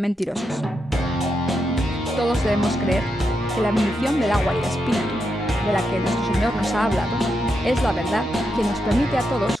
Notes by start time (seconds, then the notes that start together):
0.35 snare
0.49 high tom
0.63 mid tom
0.92 F1 F2 F3 C4 F4 A4, kick, closed hi-hat, maracas
1.20 closed hi-hat, maracas
1.48 snare, closed hi-hat, maracas
1.77 D#2 D#3, kick, closed hi-hat, maracas
1.92 maracas
2.05 closed hi-hat, maracas
2.34 F1 F2, kick, closed hi-hat, maracas
2.63 snare, closed hi-hat, maracas
2.91 A#1 A#2, kick, closed hi-hat, maracas
3.19 kick, closed hi-hat, maracas
3.49 closed hi-hat
3.76 D#2 D#3, snare, closed hi-hat, maracas
4.06 closed hi-hat, maracas
4.20 snare, maracas
4.34 F1 F2, kick, closed hi-hat, maracas
4.63 closed hi-hat
4.92 G#1 G#2, snare, closed hi-hat, maracas
5.20 closed hi-hat, maracas
5.47 A#1 A#2 F3 A#3 A#4, kick, closed hi-hat, maracas
5.78 closed hi-hat, maracas
6.06 snare, closed hi-hat, maracas
6.34 G#1 G#2, kick, closed hi-hat, maracas
6.49 maracas
6.63 closed hi-hat, maracas
6.91 A#1 A#2, kick, closed hi-hat, maracas
7.20 snare, closed hi-hat, maracas
7.48 D#2 D#3, kick, closed hi-hat, maracas
7.75 kick, closed hi-hat, maracas
8.05 closed hi-hat, maracas
8.33 G#1 G#2, snare, closed hi-hat, maracas
8.62 closed hi-hat, maracas
8.77 maracas
8.91 A#1 A#2, kick, closed hi-hat, maracas
9.20 closed hi-hat, maracas
9.34 maracas
9.47 C#2 C#3, snare, closed hi-hat, maracas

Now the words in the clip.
mentirosos. Todos debemos creer que la bendición del agua y el espíritu, de la que nuestro Señor nos ha hablado, es la verdad que nos permite a todos